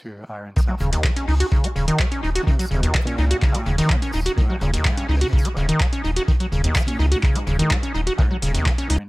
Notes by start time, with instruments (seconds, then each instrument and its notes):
0.56 acid bass D#3, kick, closed hi-hat
0.69 acid bass F#3
0.80 analog synth bass D#1, acid bass C#3, closed hi-hat
0.93 acid bass D#2, closed hi-hat
1.04 acid bass F#3, kick, snare, clap, closed hi-hat
1.16 acid bass C#4, snare, closed hi-hat
1.28 analog synth bass C#2, acid bass D#4, open hi-hat
1.40 acid bass F#4, closed hi-hat
1.51 acid bass C#3, kick, closed hi-hat
1.64 acid bass A#3, closed hi-hat
1.75 analog synth bass D#1, acid bass C#3, snare, closed hi-hat
1.88 acid bass D#3, closed hi-hat
1.99 acid bass F#3, kick, snare, clap, closed hi-hat
2.11 acid bass C#4, closed hi-hat
2.23 analog synth bass D#1, acid bass D#4, closed hi-hat
2.35 acid bass F#4, snare, closed hi-hat
2.47 acid bass D#3, kick, closed hi-hat
2.59 acid bass F#3, closed hi-hat
2.71 analog synth bass D#1, acid bass C#3, closed hi-hat
2.83 acid bass D#2, closed hi-hat
2.94 acid bass F#3, kick, snare, clap, closed hi-hat
3.07 acid bass C#4, closed hi-hat
3.18 analog synth bass C#2, acid bass D#4, snare, closed hi-hat
3.31 acid bass F#4, closed hi-hat
3.42 acid bass C#3, kick, snare, clap, closed hi-hat
3.54 acid bass A#3, closed hi-hat
3.66 analog synth bass D#1, acid bass C#3, closed hi-hat
3.78 acid bass D#3, snare, closed hi-hat
3.90 acid bass F#3, kick, clap
4.02 acid bass C#4, closed hi-hat
4.14 analog synth bass D#1, acid bass D#4, closed hi-hat
4.25 acid bass F#4, closed hi-hat
4.38 acid bass D#3, kick, closed hi-hat
4.50 acid bass F#3
4.61 analog synth bass D#1, acid bass C#3, closed hi-hat
4.73 acid bass D#2, closed hi-hat
4.85 acid bass F#3, kick, snare, clap, closed hi-hat
4.97 acid bass C#4, snare, closed hi-hat
5.09 analog synth bass C#2, acid bass D#4, open hi-hat
5.21 acid bass F#4, closed hi-hat
5.33 acid bass C#3, kick, closed hi-hat
5.45 acid bass A#3, closed hi-hat
5.56 analog synth bass D#1, acid bass C#3, snare, closed hi-hat
5.69 acid bass D#3, closed hi-hat
5.80 acid bass F#3, kick, snare, clap, closed hi-hat
5.93 acid bass C#4, closed hi-hat
6.04 analog synth bass D#1, acid bass D#4, closed hi-hat
6.16 acid bass F#4, snare, closed hi-hat
6.28 acid bass D#3, kick, closed hi-hat
6.40 acid bass F#3, closed hi-hat
6.52 analog synth bass D#1, acid bass C#3, closed hi-hat
6.64 acid bass D#2, closed hi-hat
6.76 acid bass F#3, kick, snare, clap, closed hi-hat
6.87 acid bass C#4, closed hi-hat
6.99 analog synth bass C#2, acid bass D#4, snare, closed hi-hat
7.12 acid bass F#4, closed hi-hat
7.23 acid bass C#3, kick, clap, closed hi-hat
7.35 acid bass A#3, closed hi-hat
7.47 analog synth bass D#1, acid bass C#3, closed hi-hat
7.59 acid bass D#3, closed hi-hat
7.70 acid bass F#3, kick, snare, clap, closed hi-hat
7.83 acid bass C#4, closed hi-hat
7.95 analog synth bass D#1, acid bass D#4, closed hi-hat
8.07 acid bass F#4, closed hi-hat
8.18 acid bass D#3, kick, closed hi-hat
8.31 acid bass F#3
8.42 analog synth bass D#1, acid bass C#3, closed hi-hat, open hi-hat
8.54 acid bass D#2, closed hi-hat
8.66 acid bass F#3, kick, snare, clap, closed hi-hat
8.78 acid bass C#4, snare, closed hi-hat
8.90 analog synth bass C#2, acid bass D#4, open hi-hat